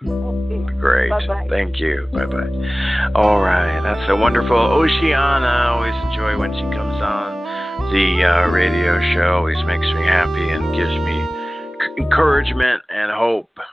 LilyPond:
<<
  \new Staff \with { instrumentName = "Tenor saxophone" } { \time 6/8 \key c \major \tempo 4. = 57 r2. | r4. e'8 g'8 a'8 | g'4. e'4. | d'4. e'8 g'8 a'8 |
f'4 r8 g'4. | bes'2 r4 | }
  \new Staff \with { instrumentName = "FM electric piano" } { \time 6/8 \key c \major << { r2. | r2 g''8 e''8 | r2. | r2. |
r2. | r2 ees''16 g''16 a''8 | } \\ { <c g e' b' d''>2. | <g c' e' b' des'' d''>2. | <g c' ees' e' b' d''>2. | <g c' e' b' e''>2. |
<bes ees' f' g' d''>2. | <bes ees' f' g' c'' d''>2. | } >> }
  \new Staff \with { instrumentName = "Fingered electric bass" } { \clef bass \time 6/8 \key c \major c,2. | c,2 d,8 b,,8 | c,2~ c,8 b,,8 | c,4 r4 b,,8 d,8 |
ees,2~ ees,8 d,8 | ees,4 r4 d,8 b,,8 | }
>>